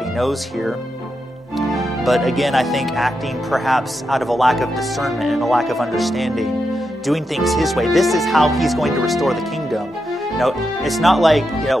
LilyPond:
<<
  \new Staff \with { instrumentName = "Violin section" } { \time 3/4 \key a \minor \tempo 4 = 123 f''8 c''2 r8 | a''8 g''8 f''8. g''16 gis''8. e''16 | c''2~ c''8 r8 | a''8 g''8 f''8 d''8 e''4 |
f''8 c''2 r8 | a''8 g''8 f''8 a''8 g''8 f''8 | f''4 e''4 r16 gis''16 f''16 gis''16 | a''8 g''8 f''8 d''8 e''8 g''8 | }
  \new Staff \with { instrumentName = "Violin section" } { \time 3/4 \key a \minor r4 <f' a'>4 <f' a'>4 | <f' a'>4 <f' b'>4 <e' b'>4 | <e' a'>2~ <e' a'>8 r8 | a'8 g'8 f'8 d'8 e'4 |
f'8 c'2 r8 | a'8 g'8 f'8 a'8 g'8 f'8 | f'4 e'4 r16 gis'16 f'16 gis'16 | a'8 g'8 f'8 d'8 e'8 g'8 | }
  \new Staff \with { instrumentName = "Viola section" } { \time 3/4 \key a \minor << { r4 c'4 c'4 | d'8 c'8 b4 b4 | c'4 e8 d8 c4 | c'8 r2 r8 |
a8 r2 r8 | a8 r4. b8 r8 | b8 r2 r8 | c'8 c'8 c'8 c'8 c'8 c'8 | } \\ { r4 a4 a4 | f4 f4 e4 | e4 r2 | e8 r2 r8 |
f8 r2 r8 | f8 r4. f8 r8 | gis8 r2 r8 | a8 a8 a8 a8 a8 a8 | } >> }
  \new Staff \with { instrumentName = "Cello section" } { \clef bass \time 3/4 \key a \minor f8 c2 r8 | a8 g8 f8. g16 gis8. e16 | c2~ c8 r8 | c'4 d'4 c'4 |
a4 a4 g4 | f4 a4 b4 | gis2~ gis8 r8 | r4 a4 c'4 | }
  \new Staff \with { instrumentName = "Double bass section" } { \clef bass \time 3/4 \key a \minor f,4 r2 | d,2 e,4 | a,,2~ a,,8 r8 | a,,4 r2 |
f,4 r2 | d,4 r4 d,4 | e,4 r2 | a,,8 a,,8 a,,8 a,,8 a,,8 a,,8 | }
>>